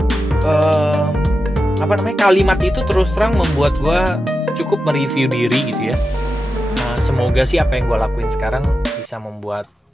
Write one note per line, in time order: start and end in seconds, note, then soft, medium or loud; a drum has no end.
0.00 0.30 A#1 loud
0.00 0.31 G3 loud
0.00 0.93 D4 medium
0.00 0.29 A4 medium
0.10 1.14 G4 loud
0.10 snare loud
0.10 clap loud
0.10 closed hi-hat medium
0.31 1.11 G2 loud
0.31 0.48 A#4 medium
0.31 kick loud
0.41 closed hi-hat medium
0.52 0.69 D5 medium
0.62 cross-stick medium
0.62 closed hi-hat medium
0.72 1.77 A#3 medium
0.72 closed hi-hat medium
0.93 1.98 G3 loud
0.93 1.10 D5 loud
0.93 closed hi-hat medium
1.14 1.24 G1 loud
1.14 1.54 A#4 medium
1.25 1.55 G1 loud
1.25 kick medium
1.25 closed hi-hat medium
1.46 cross-stick medium
1.56 2.06 G2 loud
1.56 2.60 D4 medium
1.56 1.95 A4 medium
1.56 kick loud
1.56 closed hi-hat medium
1.77 2.60 G4 loud
1.77 closed hi-hat medium
1.98 2.15 A#4 medium
1.98 closed hi-hat medium
2.19 2.60 A3 medium
2.19 2.35 D5 medium
2.19 snare loud
2.19 clap loud
2.29 closed hi-hat medium
2.39 2.59 G1 loud
2.39 2.60 A#3 medium
2.39 2.56 G4 medium
2.39 kick loud
2.39 closed hi-hat medium
2.60 2.83 D#1 loud
2.60 3.64 D#3 medium
2.60 2.77 D#5 loud
2.60 kick loud
2.60 closed hi-hat medium
2.81 2.91 D#2 loud
2.81 3.20 C5 medium
2.91 3.32 A#1 loud
2.91 kick medium
2.91 cross-stick medium
2.91 closed hi-hat medium
3.23 4.27 C4 medium
3.23 3.62 A#4 medium
3.23 closed hi-hat medium
3.33 3.63 D#2 loud
3.33 kick loud
3.44 4.48 D#4 loud
3.44 snare loud
3.44 clap loud
3.44 closed hi-hat medium
3.64 4.08 D#1 loud
3.64 3.81 C5 medium
3.64 kick loud
3.75 closed hi-hat medium
3.85 4.89 G3 medium
3.85 4.02 D#5 medium
3.96 cross-stick medium
3.96 closed hi-hat medium
4.06 4.26 A#2 loud
4.06 5.10 A#3 medium
4.06 closed hi-hat medium
4.27 5.31 D#3 medium
4.27 4.44 D#5 loud
4.27 closed hi-hat medium
4.48 4.87 C5 medium
4.48 cross-stick medium
4.58 closed hi-hat medium
4.89 5.93 C4 medium
4.89 5.28 A#4 medium
4.89 closed hi-hat medium
5.10 5.93 D#4 loud
5.10 closed hi-hat medium
5.31 5.48 C5 medium
5.31 closed hi-hat medium
5.52 5.93 G3 medium
5.52 5.69 D#5 medium
5.52 snare loud
5.52 clap loud
5.62 closed hi-hat medium
5.73 5.94 A#3 medium
5.73 5.89 G4 medium
5.73 closed hi-hat medium
5.93 6.94 G1 loud
5.93 6.10 D5 loud
5.93 kick loud
5.93 downlifter medium
6.14 6.53 A#4 medium
6.56 6.95 A4 medium
6.77 snare loud
6.77 clap loud
6.97 7.28 G2 loud
6.97 7.14 A#4 medium
6.97 kick loud
7.19 7.35 D5 medium
7.29 7.59 G1 loud
7.29 kick medium
7.60 7.80 G1 loud
7.60 7.77 D5 medium
7.60 kick loud
7.81 8.61 G1 loud
7.81 8.20 A#4 medium
8.23 8.62 A4 medium
8.64 8.84 G1 loud
8.64 8.81 A#4 medium
8.64 kick loud
8.85 9.02 D5 medium
8.85 snare loud
8.85 clap loud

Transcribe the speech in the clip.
em, apa namanya kalimat itu terus terang membuat gue cukup mereview diri gitu ya. Uh, semoga sih apa yang gue lakuin sekarang bisa membuat